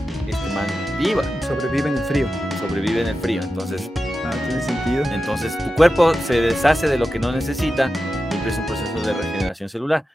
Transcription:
Already playing: D#2
0.08 snare
0.14 C#2 D#4, closed hi-hat
0.20 kick
0.32 C#2 E4 E5, kick, closed hi-hat, crash
0.41 C#4 F#4 B4
0.50 D#4, closed hi-hat
0.60 F#2
0.69 C#4, snare, closed hi-hat
0.78 C#4 F#4 B4
0.87 B1 B3, closed hi-hat
1.05 C#4 D#5, snare, closed hi-hat
1.14 B1 C#4 F#4 B4
1.23 D#4, kick, closed hi-hat
1.41 C#2 C#4 C#5, closed hi-hat
1.50 C#4 F#4 G#4
1.60 B3, closed hi-hat
1.69 E2
1.78 B3, closed hi-hat
1.86 C#4 F#4 B4
1.96 G#1 C#4, closed hi-hat
2.15 F#2 E4 E5, kick, closed hi-hat
2.23 C#4 F#4 A#4
2.33 D#4, snare, closed hi-hat
2.42 F#2
2.51 C#4, snare, closed hi-hat
2.59 C#4 F#4 A#4
2.69 E2 B3, snare, closed hi-hat
2.87 C#4, snare, closed hi-hat
2.95 E2 C#4 F#4 A#4
3.05 D#4, kick, closed hi-hat
3.23 F#2 C#4, closed hi-hat
3.32 C#4 F#4 A#4
3.41 B3, closed hi-hat
3.50 F#2
3.59 B3, closed hi-hat
3.68 C#4 F#4 A#4
3.78 A#2 C#4, closed hi-hat
3.96 B1 F#4 C#5, kick, closed hi-hat
4.04 C#4 F#4 A#4
4.14 D#4, closed hi-hat
4.23 D#2
4.32 C#4 D#5, snare, closed hi-hat
4.41 C#4 F#4 A#4
4.50 A#1 B3, closed hi-hat
4.68 C#4 F#5, snare, closed hi-hat
4.77 A#1 C#4 F#4 A#4
4.87 D#4, kick, closed hi-hat
5.04 B1 C#4 G#5, closed hi-hat
5.13 C#4 F#4 A#4
5.23 B3, snare, closed hi-hat
5.33 D#2
5.41 B3 F#5, closed hi-hat
5.49 C#4 F#4 A#4
5.59 G#1 C#4, closed hi-hat
5.77 F#1 E4 E5, kick, closed hi-hat
5.86 C#4 F#4 A#4
5.95 D#4, closed hi-hat
6.05 F#1
6.14 C#4, snare, closed hi-hat
6.22 C#4 F#4 A#4
6.32 E1 B3 E5, closed hi-hat
6.50 C#4 C#5, snare, closed hi-hat
6.59 E1 C#4 F#4 A#4
6.68 D#4 E5, kick, closed hi-hat
6.86 F#1 C#4, snare, closed hi-hat
6.95 C#4 F#4 A#4
7.04 B3, closed hi-hat
7.14 F#1
7.23 A#1 B3, kick, closed hi-hat
7.32 C#4 F#4 A#4
7.40 C#2 C#4, closed hi-hat
7.59 C#2 B3 E4 D#5, kick, closed hi-hat
7.68 C#4 F#4 B4
7.77 D#4, closed hi-hat
7.86 F#2
7.95 C#4 E5, snare, closed hi-hat
8.04 C#4 F#4 B4
8.13 B1 B3, closed hi-hat
8.31 C#4 E4 G#5, snare, closed hi-hat
8.40 B1 C#4 F#4 B4
8.50 D#4, kick, closed hi-hat
8.68 C#2 C#4 E4 A#5, closed hi-hat
8.76 C#4 F#4 B4
8.86 B3, closed hi-hat
8.96 E2 F#4 A#5
9.03 B3 E4 G#5, closed hi-hat
9.13 C#4 F#4 B4
9.22 E2 C#4, closed hi-hat
9.40 F#2 C#4 E4 F#5, kick, closed hi-hat

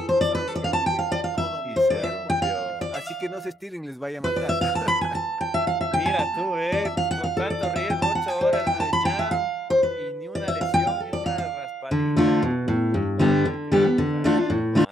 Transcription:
0.09 C5
0.21 D5
0.35 B4
0.48 A4
0.55 D5
0.64 F5
0.73 A5
0.86 G5
0.99 F5
1.12 D5
1.24 F5
1.38 E5
1.76 C5
1.90 D5
2.03 E5
2.30 G5
2.42 F5
2.81 D5
2.94 E5
3.07 F5
4.24 B4
4.36 D5
4.49 E5
4.61 F5
4.75 A5
4.88 B5
5.01 G#5
5.15 A5
5.41 G5
5.54 E5
5.67 F5
5.81 E5
5.93 G5
6.06 G#5
6.19 A5
6.72 D5
6.85 E5
6.97 F5
7.11 F#5
7.24 F5
7.37 A4
7.50 D5
7.63 F5
7.76 E5
7.90 G5
8.02 A5
8.15 F#5
8.28 G5
8.41 C5
8.53 E5
8.67 G5
8.80 A5
8.93 B5
9.05 G5
9.19 E5
9.31 F5
9.70 C5
9.83 B4
10.35 D5
10.48 E5
10.61 F5
10.74 G5
10.87 F5
11.00 A4
11.13 D5
11.26 F5
11.38 F5
11.91 D3
12.16 D3 A3 D4 F4
12.42 B2
12.68 A2
12.94 G2
13.19 D3 G3 B3 G4
13.45 D3
13.72 D3 G3 B3 G4
13.85 B3 G4
13.98 D3
14.24 D3 A3 D4 F4
14.37 D4 F4
14.50 A2
14.75 D3 A3 D4 F4

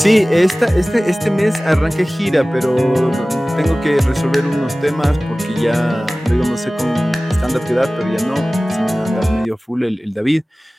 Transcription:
Already playing: F#4 G#4 D#5
0.00 D#3
0.16 E3, cabasa
0.34 G#3
0.50 D#3, finger snap, cabasa
0.68 E3, kick, cabasa
0.85 G#3, cabasa
1.21 D#3, cabasa
1.38 E3, cabasa
1.55 finger snap, cabasa
1.72 G#3, kick, cabasa
1.90 D#3, cabasa
2.08 E3, cabasa
2.25 C#3, cabasa
2.42 E3 B4
2.60 G#3, cabasa
2.77 C#3, cabasa
2.95 E3 C#4, cabasa
3.12 G#3, cabasa
3.30 C#3, cabasa
3.47 E3 E5, cabasa
3.64 G#3, kick, cabasa
3.99 C#3, kick, cabasa
4.16 E3, cabasa
4.34 finger snap, cabasa
4.52 G#3, cabasa
4.68 C#3, cabasa
4.86 E3, cabasa
5.03 D#3, kick, cabasa
5.21 E3
5.38 G#3, cabasa
5.56 D#3, cabasa
5.73 E3, cabasa
5.90 G#3
6.07 D#3, finger snap, cabasa
6.25 E3 G#4, kick, cabasa
6.30 D#5
6.42 G#3, cabasa
6.78 D#3, cabasa
6.95 E3, cabasa
7.14 finger snap, cabasa
7.30 G#3, kick, cabasa
7.38 cabasa
7.44 cabasa
7.48 D#3, cabasa
7.55 cabasa
7.61 cabasa
7.66 E3, cabasa
7.83 E3 A3, cabasa
8.01 F#3
8.18 A3, cabasa
8.36 E3, cabasa
8.53 F#3, cabasa
8.58 F#4
8.70 A3, cabasa
8.88 E3, cabasa
9.05 F#3, cabasa
9.11 C5
9.22 A3, kick, cabasa

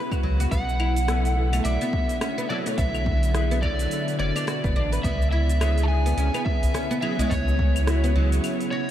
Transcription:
Already playing: C#3 B3 E4 F#4 G#4 B4
0.12 F#4, kick, claves, shaker
0.23 C#2 F#3
0.40 F#4, open hi-hat, shaker
0.51 B1 B2 D3 A3 B3 F#5, kick, open hi-hat, shaker
0.69 shaker
0.80 E4, claves
0.96 open hi-hat, shaker
1.07 B3 C#4 E4 A4, cross-stick, open hi-hat, shaker
1.25 open hi-hat, shaker
1.35 B3 E4 A4
1.53 A3, open hi-hat, claves, shaker
1.64 B1 D4 E5, open hi-hat, shaker
1.81 B3, open hi-hat, shaker
1.93 kick
2.09 open hi-hat, shaker
2.21 C#4, cross-stick, open hi-hat, claves, shaker
2.38 B3, shaker
2.49 F#3 B3 E4 A4 D5
2.65 A3 B3 E4 C#5, open hi-hat, shaker
2.78 B1 B3 E5, kick, open hi-hat, shaker
2.95 claves, shaker
3.06 kick
3.23 open hi-hat, shaker
3.34 B3 E4 G#4, cross-stick, open hi-hat, shaker
3.51 B3, open hi-hat, shaker
3.62 F#3 B3 E4 A4 D5, kick, claves
3.79 open hi-hat, shaker
3.91 open hi-hat, shaker
4.08 open hi-hat, shaker
4.19 F#1 C#4 D5
4.36 D4, open hi-hat, claves, shaker
4.47 F#4, cross-stick, open hi-hat, shaker
4.64 F#1 B3, kick, shaker
4.76 A1 D4
4.92 B4, open hi-hat, shaker
5.03 C#2 C#3 B3 E4 E5, kick, open hi-hat, shaker
5.22 shaker
5.31 E4 E5
5.49 open hi-hat, shaker
5.60 B3 C#4 E4 G#4, cross-stick, open hi-hat, claves, shaker
5.78 open hi-hat, shaker
5.83 B3 A5
5.88 E4 G#4 G#5
6.06 B3, open hi-hat, shaker
6.17 C#2 C#4, open hi-hat, shaker
6.34 B3, open hi-hat, claves, shaker
6.45 E5, kick
6.63 open hi-hat, udu, shaker
6.74 C#4, cross-stick, open hi-hat, shaker
6.91 B3, shaker
7.01 F#3 B3 E4 G#4 E5, claves
7.17 G#3 B3 E4 C#5, open hi-hat, udu, shaker
7.30 C#2 B3 C#5, kick, open hi-hat, shaker
7.48 shaker
7.59 kick
7.76 open hi-hat, claves, shaker
7.86 B3 E4 F#4, cross-stick, open hi-hat, shaker
8.04 B3, open hi-hat, shaker
8.14 F#3 B3 E4, udu
8.18 G#4
8.32 open hi-hat, shaker
8.44 open hi-hat, claves, shaker
8.61 open hi-hat, shaker
8.71 F#4 C#5

